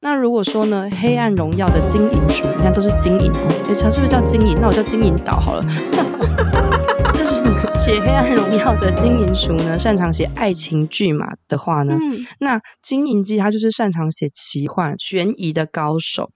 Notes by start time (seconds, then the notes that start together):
0.47 snare
0.62 snare
0.92 high tom
1.07 mid tom
1.37 floor tom
1.52 floor tom
1.67 D#2 C#3 F3 G3 A#3 C4 C#4 F4 G4 C#5, kick, crash
1.83 closed hi-hat
1.98 closed hi-hat
2.13 C#2 C#3 F3 G3 C4, kick, closed hi-hat
2.28 C#4 F4 G4 C5 D#5, snare, closed hi-hat
2.43 G3 A#3 C#4 F4 G4 C#5, muted fingered electric bass stroke, closed hi-hat
2.59 C#2 C#3 F3 G3 C4, closed hi-hat
2.74 closed hi-hat
2.89 D#2 G3 C4 D#5, kick, closed hi-hat
3.04 snare, closed hi-hat
3.19 D#3 C#5, kick, closed hi-hat
3.34 C#4 F4 G4 C5, closed hi-hat
3.49 C#3 F3 G3 C4 C#5, snare, closed hi-hat
3.64 C#4 F4 G4 C5, closed hi-hat
3.80 D#2 G3 C4, closed hi-hat
3.95 E2 C#4 F4 G4 C5, closed hi-hat
4.11 D#2 C#3 F3 G3 C4 A#4, closed hi-hat
4.26 closed hi-hat
4.41 kick, closed hi-hat
4.56 C#2 C#3 F3 G3 C4, closed hi-hat
4.70 C#4 F4 G4 C5, snare, closed hi-hat
4.86 G3 C4 C#4 F4 G4 C5, muted fingered electric bass stroke, closed hi-hat
5.01 C#2 C#3 F3 G3 C4, closed hi-hat
5.17 closed hi-hat
5.32 D#2 G3 C4, kick, closed hi-hat
5.47 snare, closed hi-hat
5.62 D#3, closed hi-hat
5.77 C#4 F4 G4 C#5, closed hi-hat
5.92 C#3 F3 G3 C4 C#4 F4 G4 C5, snare, closed hi-hat
6.07 closed hi-hat
6.23 D#2 G3 C4, closed hi-hat
6.38 E2, closed hi-hat
6.53 D#2 C#3 F3 G3 C4 G4 C#5, kick, closed hi-hat
6.68 closed hi-hat
6.84 closed hi-hat
6.99 C#2 C#3 F3 G3 C4, kick, closed hi-hat
7.14 C#4 F4 G4 C5 D#5, snare, closed hi-hat
7.29 G3 C4 C#4 F4 G4 C#5, muted fingered electric bass stroke, closed hi-hat
7.44 C#2 C#3 F3 G3 C4 D#5, closed hi-hat
7.60 closed hi-hat
7.75 D#2 G3 C4, kick, closed hi-hat
7.90 snare, closed hi-hat
8.05 D#3, kick, closed hi-hat
8.20 C#4 F4 G4 C5, closed hi-hat
8.36 C#3 F3 G3 C4, snare, closed hi-hat
8.51 C#4 F4 G4 C5, closed hi-hat
8.66 D#2 G3 C4, closed hi-hat
8.82 E2 C#4 F4 G4 C5, closed hi-hat
8.97 D#2 C#3 F3 G3 C#4, closed hi-hat
9.12 closed hi-hat
9.28 kick, closed hi-hat
9.43 C#2 C#3 F3 G3 C4, closed hi-hat
9.58 C#4 F4 G4 C5, snare, closed hi-hat
9.73 C#2 G3 A#3 C#4 F4 G4 C5, closed hi-hat
9.88 C#3 F3 G3 C4, closed hi-hat
10.05 D#2, closed hi-hat
10.19 C#3 G3 C4, kick, snare, closed hi-hat
10.35 snare, closed hi-hat
10.50 D#3, closed hi-hat
10.65 C#4 F4 G4 C#5, snare, closed hi-hat
10.80 C#3 F3 G3 A#3 C#4 F4 G4 C5, snare, closed hi-hat
10.96 closed hi-hat
11.11 D#2 G3 C4, snare, open hi-hat
11.27 E2, snare, closed hi-hat